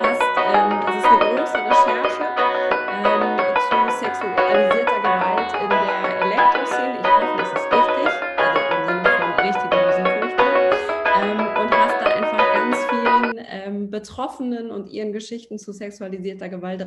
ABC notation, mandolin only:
X:1
M:4/4
L:1/16
Q:1/4=180
K:Bmix
V:1 name="Mandolin"
z4 [B,Fdb] z6 z [B,Fdb] z3 | z4 [B,Fdb] z6 z [B,Fdb] z3 | z4 [B,Fdb] z6 z [B,Fdb] z3 | z4 [B,Fcf] z6 z [B,Fcf] z3 |
z4 [B,EBg] z6 z [B,EBg] z3 | z4 [B,Fdb] z6 z [B,Fdb] z3 | z4 [B,^Ecg] z6 z [B,Ecg] z3 | z4 [B,Fcf] z6 z [B,Fcf] z3 |
z4 [B,EBg] z6 z [B,EBg] z3 | z4 [B,Fdb] z6 z [B,Fdb] z3 |]